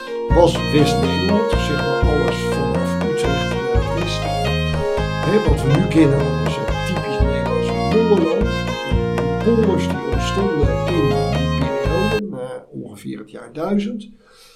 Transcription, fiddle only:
0.07 0.29 A#4 medium
0.29 0.41 C#5 medium
0.56 0.80 D#5 medium
0.78 1.06 F5 loud
1.04 1.31 D#5 loud
1.30 1.53 C#5 medium
1.51 2.02 C5 loud
2.02 2.53 A#4 loud
2.52 2.75 C5 medium
2.76 3.02 C#5 medium
3.01 3.25 A#4 medium
3.24 3.54 C5 loud
3.52 3.76 A#4 medium
3.75 3.83 C#5 medium
3.82 3.88 C5 medium
3.87 3.99 C#5 loud
3.98 4.24 D#5 medium
4.22 4.46 F5 loud
4.45 4.66 D#5 medium
4.66 4.74 D#5 medium
4.73 4.99 C#5 loud
4.97 5.47 C5 loud
5.45 5.54 A#4 medium
5.53 5.60 G#4 medium
5.59 5.72 A#4 loud
5.70 5.92 C5 medium
5.93 6.21 C#5 medium
6.20 6.47 C5 medium
6.46 6.72 C#5 medium
6.71 6.94 C5 loud
6.95 7.23 C5 medium
7.22 7.48 C#5 loud
7.47 7.70 D#5 medium
7.68 7.93 F5 loud
7.92 8.18 D#5 medium
8.20 8.25 C#5 medium
8.24 8.33 D#5 medium
8.31 8.42 C#5 medium
8.43 8.66 C5 loud
8.67 8.92 C5 medium
8.91 9.42 A#4 medium
9.41 9.66 C5 medium
9.64 9.92 C#5 medium
9.91 10.15 A#4 medium
10.13 10.43 C5 medium
10.41 10.64 A#4 medium
10.63 10.88 C#5 loud
10.87 11.12 D#5 medium
11.11 11.34 F5 medium
11.33 11.60 D#5 medium
11.61 11.86 C#5 medium
11.84 12.19 C5 loud

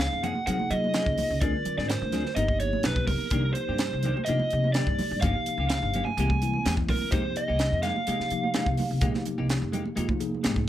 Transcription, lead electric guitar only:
0.00 0.24 F5 medium
0.24 0.46 F#5 medium
0.47 0.71 F#5 medium
0.71 1.41 D#5 medium
1.41 1.75 D5 medium
1.78 1.89 D5 medium
1.89 2.34 C5 medium
2.36 2.58 D#5 medium
2.60 2.85 C#5 medium
2.84 3.07 B4 medium
3.07 3.53 A#4 medium
3.53 4.28 C5 medium
4.25 4.73 D#5 medium
4.73 5.21 D5 medium
5.21 5.68 F5 medium
5.69 6.07 F5 medium
6.05 6.72 G#5 loud
6.90 7.11 A#4 medium
7.12 7.34 C5 medium
7.37 7.81 D#5 medium
7.83 10.41 F5 medium

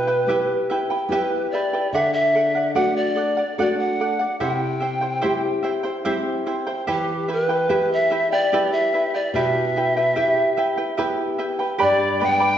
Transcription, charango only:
0.07 0.28 E4 soft
0.07 0.28 B4 soft
0.07 0.28 G5 soft
0.28 0.70 E4 medium
0.28 0.70 G4 medium
0.28 0.70 B4 medium
0.28 0.68 E5 medium
0.28 0.70 G5 medium
0.70 0.91 E4 medium
0.70 0.90 B4 medium
0.70 0.90 E5 medium
0.70 0.89 G5 medium
0.90 1.11 E4 soft
0.90 1.11 B4 soft
0.90 1.11 G5 medium
1.12 1.53 E4 medium
1.12 1.53 G4 medium
1.12 1.53 B4 medium
1.12 1.52 E5 medium
1.12 1.53 G5 medium
1.53 1.73 E4 soft
1.53 1.73 B4 medium
1.53 1.73 E5 soft
1.53 1.72 G5 medium
1.73 1.94 E4 soft
1.73 1.94 B4 soft
1.73 1.94 G5 soft
1.94 2.34 A4 medium
1.94 2.35 D5 medium
1.94 2.36 F#5 medium
2.35 2.55 A4 medium
2.35 2.56 D5 medium
2.35 2.54 F#5 medium
2.55 2.74 D5 soft
2.55 2.75 F#5 soft
2.75 3.14 A4 medium
2.75 3.16 D5 medium
2.75 3.16 F#5 medium
3.16 3.37 A4 medium
3.16 3.37 D5 medium
3.16 3.36 F#5 medium
3.37 3.58 D5 soft
3.37 3.58 F#5 medium
3.58 3.99 A4 medium
3.58 4.00 D5 medium
3.58 4.00 F#5 medium
4.00 4.21 A4 soft
4.00 4.20 D5 soft
4.00 4.18 F#5 medium
4.19 4.40 D5 soft
4.19 4.40 F#5 soft
4.40 4.80 E4 medium
4.40 4.82 G4 medium
4.40 4.81 C5 medium
4.40 4.79 E5 medium
4.40 4.81 G5 medium
4.80 5.02 E4 medium
4.80 5.01 C5 medium
4.80 5.02 E5 medium
4.80 5.00 G5 medium
5.01 5.21 E4 soft
5.01 5.21 C5 soft
5.01 5.21 G5 medium
5.21 5.62 E4 medium
5.21 5.64 G4 medium
5.21 5.62 C5 medium
5.21 5.61 E5 medium
5.21 5.63 G5 medium
5.63 5.83 E4 medium
5.63 5.84 C5 medium
5.63 5.84 E5 medium
5.63 5.82 G5 medium
5.83 6.04 E4 soft
5.83 6.05 C5 medium
5.83 6.05 G5 medium
6.05 6.45 E4 medium
6.05 6.47 G4 medium
6.05 6.46 C5 loud
6.05 6.45 E5 medium
6.05 6.46 G5 medium
6.46 6.67 E4 medium
6.46 6.66 C5 medium
6.46 6.67 E5 medium
6.46 6.65 G5 medium
6.67 6.86 E4 soft
6.67 6.88 C5 soft
6.67 6.87 G5 medium
6.87 7.27 E4 medium
6.87 7.29 G4 medium
6.87 7.28 B4 medium
6.87 7.27 E5 medium
6.87 7.29 G5 medium
7.28 7.49 E4 medium
7.28 7.49 B4 medium
7.28 7.49 E5 medium
7.28 7.48 G5 medium
7.49 7.68 E4 soft
7.49 7.69 B4 soft
7.49 7.69 G5 soft
7.69 8.10 E4 medium
7.69 8.11 G4 medium
7.69 8.10 B4 medium
7.69 8.09 E5 medium
7.69 8.10 G5 medium
8.10 8.32 E4 medium
8.10 8.32 B4 medium
8.10 8.32 E5 medium
8.10 8.31 G5 medium
8.33 8.52 E4 soft
8.33 8.53 B4 soft
8.33 8.53 G5 medium
8.53 8.93 E4 medium
8.53 8.94 G4 medium
8.53 8.93 B4 medium
8.53 8.92 E5 medium
8.53 8.94 G5 medium
8.94 9.14 E4 medium
8.94 9.14 B4 medium
8.94 9.14 E5 soft
8.94 9.13 G5 medium
9.14 9.35 E4 soft
9.14 9.34 B4 soft
9.14 9.35 G5 soft
9.35 9.76 E4 medium
9.35 9.76 G4 medium
9.35 9.76 B4 medium
9.35 9.75 E5 medium
9.35 9.76 G5 medium
9.76 9.97 E4 medium
9.76 9.96 B4 medium
9.76 9.96 E5 medium
9.76 9.95 G5 medium
9.97 10.15 E4 soft
9.97 10.16 B4 soft
9.97 10.16 G5 medium
10.16 10.56 E4 medium
10.16 10.57 G4 medium
10.16 10.56 B4 medium
10.16 10.56 E5 medium
10.16 10.57 G5 medium
10.57 10.77 E4 medium
10.57 10.77 B4 medium
10.57 10.78 E5 medium
10.57 10.76 G5 medium
10.77 10.97 E4 soft
10.77 10.97 B4 soft
10.77 10.97 G5 medium
10.97 11.38 E4 medium
10.97 11.39 G4 medium
10.97 11.38 B4 medium
10.97 11.37 E5 medium
10.97 11.38 G5 medium
11.38 11.60 E4 medium
11.38 11.59 B4 medium
11.38 11.59 E5 medium
11.38 11.58 G5 medium
11.59 11.79 E4 soft
11.59 11.78 B4 soft
11.59 11.77 G5 medium
11.79 12.20 G4 medium
11.79 12.19 B4 medium
11.79 12.20 D5 medium
11.79 12.19 G5 medium
11.79 12.20 B5 medium
12.20 12.41 B4 medium
12.20 12.40 D5 medium
12.20 12.41 G5 medium
12.20 12.39 B5 medium
12.40 12.57 B4 soft
12.40 12.57 D5 soft
12.40 12.57 B5 medium

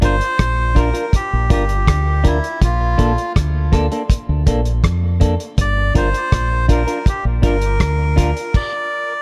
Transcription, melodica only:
0.04 0.79 C5 loud
0.78 1.15 A#4 medium
1.15 1.51 G4 medium
1.52 2.28 G4 medium
2.27 2.60 E4 medium
2.64 3.33 F4 medium
5.61 5.94 D5 loud
5.97 6.66 C5 medium
6.71 7.08 A#4 medium
7.08 7.25 G4 medium
7.46 8.17 A#4 medium
8.18 8.56 A#4 medium
8.56 9.22 D5 medium

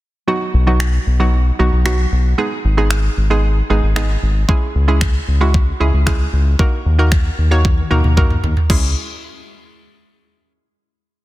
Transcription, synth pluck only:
0.28 0.53 F#3 medium
0.28 0.53 B3 medium
0.28 0.53 D#4 medium
0.28 0.53 F#4 medium
0.67 1.01 F#3 medium
0.67 1.01 B3 medium
0.67 1.01 D#4 medium
0.67 1.01 F#4 medium
1.20 1.45 F#3 medium
1.20 1.45 B3 medium
1.20 1.45 D#4 medium
1.20 1.45 F#4 medium
1.59 1.76 F#3 medium
1.59 1.76 B3 medium
1.59 1.76 D#4 medium
1.59 1.76 F#4 medium
1.85 2.19 F#3 medium
1.85 2.19 B3 medium
1.85 2.19 D#4 medium
1.85 2.19 F#4 loud
2.38 2.63 G#3 medium
2.38 2.63 B3 medium
2.38 2.63 D#4 medium
2.38 2.64 G#4 medium
2.77 3.11 G#3 medium
2.77 3.11 B3 medium
2.77 3.11 D#4 medium
2.77 3.11 G#4 medium
3.30 3.55 G#3 medium
3.30 3.56 B3 medium
3.30 3.56 D#4 medium
3.30 3.56 G#4 medium
3.70 3.87 G#3 medium
3.70 3.87 B3 medium
3.70 3.87 D#4 medium
3.70 3.87 G#4 medium
3.96 4.30 G#3 medium
3.96 4.30 B3 medium
3.96 4.30 D#4 medium
3.96 4.30 G#4 medium
4.49 4.74 G#3 medium
4.49 4.74 C#4 medium
4.49 4.74 E4 medium
4.49 4.74 G#4 medium
4.88 5.22 G#3 medium
4.88 5.22 C#4 medium
4.88 5.22 E4 medium
4.88 5.22 G#4 medium
5.41 5.66 G#3 medium
5.41 5.66 C#4 medium
5.41 5.66 E4 medium
5.41 5.66 F#4 medium
5.80 5.97 G#3 medium
5.80 5.97 C#4 medium
5.80 5.97 E4 medium
5.80 5.97 G#4 medium
6.06 6.40 G#3 medium
6.06 6.40 C#4 medium
6.06 6.40 E4 medium
6.06 6.40 G#4 loud
6.59 6.84 A#3 medium
6.59 6.84 D#4 medium
6.59 6.85 F#4 medium
6.59 6.85 A#4 medium
6.99 7.32 A#3 medium
6.99 7.32 D#4 medium
6.99 7.32 F#4 medium
6.99 7.33 A#4 medium
7.51 7.76 A#3 medium
7.51 7.76 D#4 medium
7.51 7.77 F#4 medium
7.51 7.77 C#5 loud
7.91 8.07 A#3 medium
7.91 8.08 D#4 medium
7.91 8.08 F#4 medium
7.91 8.08 A#4 medium
8.17 8.51 A#3 medium
8.17 8.51 D#4 medium
8.17 8.51 F#4 medium
8.17 8.51 A#4 medium
8.70 8.94 G#3 medium
8.70 8.94 C#4 medium
8.70 8.94 E4 medium
8.70 8.94 G#4 medium

